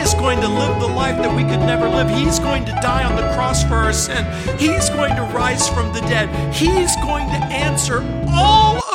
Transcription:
0.04 E2 G#4 B4 E5 G#5
0.23 B4 E5 F#5
0.34 G#2 D3 G#3 B3 E4 G#4 B4 E5 G#5
0.55 B3 E4 B4 E5 G#5
0.66 F#2 B2 G#4 B4 E5 G#5
0.86 F#4 B4 E5 G#5
0.98 E2 D3 G#3 B3 E4 B4 E5 G#5
1.18 B3 E4 G#4 B4 E5 G#5, muted upright bass stroke
1.28 C#2 A2 E4 C#5 E5 A5
1.49 F#4 C#5 E5 A5
1.60 D2 E3 A3 C#4 E4 C#5 E5 A5
1.80 C#4 E4 F#4 C#5 E5 A5, muted upright bass stroke
1.92 C#2 E2 E4 C#5 E5 A5
2.13 E4 C#5 E5 A5
2.24 B1 E3 A3 C#4 E4 C#5 E5 A5
2.44 C#4 E4 C#5 E5 A5
2.56 A1 A2
2.72 F#5
2.77 E5 G5
2.87 A#1 E3 A3 C#4 E4 E5 G5
3.07 E3 A3 C#4 E4 C#5 E5
3.19 B1 E2 C#5 E5
3.42 E5
3.51 C#2 E3 A3 C#4 E4
3.70 C#4 E4
3.83 D2 D3 F#3 A3 D4
4.14 E2 D3 A3 D4 F#4
4.46 F#2 A2 C5
4.67 E5
4.77 G2 D3 A3 D4 F#4 D5
4.97 D4 F#4 E5
5.08 A2 G5
5.29 E3 A3 C#4
5.39 F#2 E3 A3 C#4 E4 A5
5.59 C#4 E4 C#5 A5, muted upright bass stroke
5.71 E2
6.02 D2 E3 A3 C#4 E4
6.22 C#4 E4
6.33 C#2 A2 E3 A3 C#4
6.64 B1 E3 A3 C#4 E4 A5
6.77 G5
6.84 C#4 E4 A5, muted upright bass stroke
6.97 A1 E2 A5
7.09 G5
7.20 A5
7.28 D2 E3 A3 C#4 E4 A5
7.42 G5
7.48 C#4 E4 A5
7.60 C#2 A2 E3 A3 C#4 C#5 A5
7.91 B1 E3 A3 C#4 E4
8.23 C#2 E2
8.40 E3 A3 C#4 C5
8.44 C#5
8.55 D2 E3 A3 C#4 E4
8.74 C#4 E4 F#5

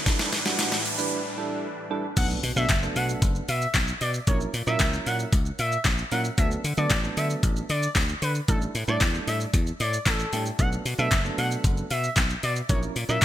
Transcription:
Already playing: B4, riser
0.06 A2 E3 G3 D4 E4 A4, kick, snare, closed hi-hat, tambourine, shaker
0.19 snare, shaker
0.33 snare, open hi-hat, tambourine, shaker
0.46 G3 D4 E4 F#4, snare, shaker
0.59 snare, closed hi-hat, tambourine, shaker
0.72 snare, shaker
0.85 open hi-hat, tambourine, shaker
0.98 G3 D4 E4 B4, shaker
1.38 G3 D4 E4 A4
1.90 G3 D4 E4 A4
2.17 B1 F#3 A3 B3 D4 A4 F#5, kick, closed hi-hat, crash, tambourine, impact, shaker
2.30 shaker
2.43 B2, open hi-hat, tambourine, shaker
2.56 B2 F#3 A3 B3 D4 A4 E5, shaker
2.69 F#1, kick, snare, clap, closed hi-hat, tambourine, shaker
2.82 F#3 A3 B3 D4 A4, shaker
2.96 B2 F#5, open hi-hat, tambourine, shaker
3.09 shaker
3.22 F#1, kick, closed hi-hat, tambourine, shaker
3.35 shaker
3.48 B2 E5, open hi-hat, tambourine, shaker
3.62 shaker
3.74 B1, kick, snare, clap, closed hi-hat, tambourine, shaker
3.88 shaker
4.01 B2 D5, open hi-hat, tambourine, shaker
4.14 shaker
4.27 A#1 F#3 A#3 C#4 E4 A#4 C#5, kick, closed hi-hat, shaker
4.41 shaker
4.54 A#2, open hi-hat, tambourine, shaker
4.67 A#2 F#3 A#3 C#4 E4 A#4 E5, shaker
4.79 C#2, kick, snare, clap, closed hi-hat, tambourine, shaker
4.93 shaker
5.06 A#2 F#5, open hi-hat, tambourine, shaker
5.19 shaker
5.33 C#2, kick, closed hi-hat, tambourine, shaker
5.46 shaker
5.59 A#2 E5, open hi-hat, tambourine, shaker
5.72 shaker
5.84 A#1, kick, snare, clap, closed hi-hat, tambourine, shaker
5.98 shaker
6.11 A#2 F#3 A#3 C#4 E4 A#4 F#5, open hi-hat, tambourine, shaker
6.25 shaker
6.38 D2 F#3 A3 B3 D4 A4 E5, kick, closed hi-hat, shaker
6.51 shaker
6.64 D3, open hi-hat, tambourine, shaker
6.77 D3 F#3 A3 B3 D4 A4 D5, shaker
6.90 A1, kick, snare, clap, closed hi-hat, tambourine, shaker
7.04 F#3 A3 B3 D4 A4, shaker
7.17 D3 E5, open hi-hat, tambourine, shaker
7.30 shaker
7.43 A1, kick, closed hi-hat, tambourine, shaker
7.56 shaker
7.69 D3 D5, open hi-hat, tambourine, shaker
7.83 shaker
7.95 D2, kick, snare, clap, closed hi-hat, tambourine, shaker
8.09 shaker
8.22 D3 B4, open hi-hat, tambourine, shaker
8.35 shaker
8.48 A1 G3 A3 D4 E4 A4, kick, closed hi-hat, shaker
8.62 shaker
8.75 A2, open hi-hat, tambourine, shaker
8.88 A2 G3 A3 D4 E4 A4 D5, shaker
9.00 E2, kick, snare, clap, closed hi-hat, tambourine, shaker
9.15 shaker
9.27 A2 E5, open hi-hat, tambourine, shaker
9.40 shaker
9.54 E2, kick, closed hi-hat, tambourine, shaker
9.67 shaker
9.80 A2 D5, open hi-hat, tambourine, shaker
9.93 shaker
10.06 A1 A4, kick, snare, clap, closed hi-hat, tambourine, shaker
10.19 shaker
10.32 A2 G3 A3 D4 E4 G4, open hi-hat, tambourine, shaker
10.46 shaker
10.59 B1 F#3 A3 B3 D4 A4 F#5, kick, closed hi-hat, shaker
10.72 shaker
10.85 B2, open hi-hat, tambourine, shaker
10.98 B2 F#3 A3 B3 D4 A4 E5, shaker
11.11 F#1, kick, snare, clap, closed hi-hat, tambourine, shaker
11.25 F#3 A3 B3 D4 A4, shaker
11.38 B2 F#5, open hi-hat, shaker
11.51 shaker
11.64 F#1, kick, closed hi-hat, tambourine, shaker
11.77 shaker
11.90 B2 E5, open hi-hat, tambourine, shaker
12.04 shaker
12.16 B1, kick, snare, clap, closed hi-hat, tambourine, shaker
12.30 shaker
12.43 B2 D5, open hi-hat, tambourine, shaker
12.56 shaker
12.69 A#1 F#3 A#3 C#4 E4 A#4 C#5, kick, closed hi-hat, tambourine, shaker
12.83 shaker
12.96 A#2, open hi-hat, tambourine, shaker
13.09 A#2 F#3 A#3 C#4 E4 A#4 E5, shaker
13.21 snare

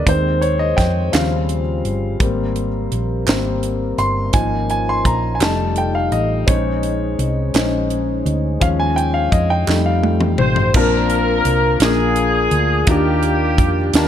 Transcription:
Already playing: G#4
0.07 D#2 D#3 G#3 C4 D#4 C5, kick, closed hi-hat
0.41 C#5, closed hi-hat
0.59 D#5
0.77 F2 G5, kick, snare, closed hi-hat
1.12 D#2 C#3 F3 G3 C4 F4 G4 F5, snare, clap, closed hi-hat
1.49 closed hi-hat
1.85 G1, closed hi-hat
2.20 G#1 G3 A#3 C4 A#4 C5, kick, closed hi-hat
2.56 closed hi-hat
2.92 A#1, closed hi-hat
3.26 G#1 G3 A#3 C4, snare, clap, closed hi-hat
3.63 closed hi-hat
3.98 G1 C6, closed hi-hat
4.33 G#1 F3 A#3 C#4 D#4 F4 G#5, kick, closed hi-hat
4.70 G#5, closed hi-hat
4.89 C6
5.05 A#1 A#5, kick, closed hi-hat
5.35 G#5
5.40 F1 G3 A3 D#4 F4 A4 D#5 A5, snare, clap, closed hi-hat
5.76 G5, closed hi-hat
5.95 F5
6.12 A1 D#5, closed hi-hat
6.47 A#1 G#3 C#4 D#4 G#4 C5 C#5, kick, closed hi-hat
6.83 closed hi-hat
7.19 C2, closed hi-hat
7.54 A#1 G#3 C#4 D#4 C5, snare, clap, closed hi-hat
7.90 closed hi-hat
8.26 D2, closed hi-hat
8.60 D#2 F3 G#3 C#4 F4 F5, kick, closed hi-hat
8.80 G#5
8.96 G5, closed hi-hat
9.14 F5
9.32 F2 D#5, kick, closed hi-hat
9.50 G5
9.67 F2 G3 A3 C4 D#4 A4, snare, clap
9.86 F5
10.03 high tom
10.21 mid tom
10.38 A1 C5, mid tom
10.56 floor tom
10.74 A#1 A#2 C4 D4 F4 A#4 A5, kick, crash
11.10 closed hi-hat
11.45 C2, closed hi-hat
11.80 A#1 A#2 A#3 D4 F4 G#4 A#4, snare, closed hi-hat
12.16 closed hi-hat
12.51 D2, closed hi-hat
12.87 D#2 D#3 A#3 D4 F4 F#4 G4 A#4, kick, closed hi-hat
12.95 G4
13.23 closed hi-hat
13.58 F2, kick, closed hi-hat
13.94 D#2 D#3 D4 F4 G4 A#4 A5, snare, closed hi-hat

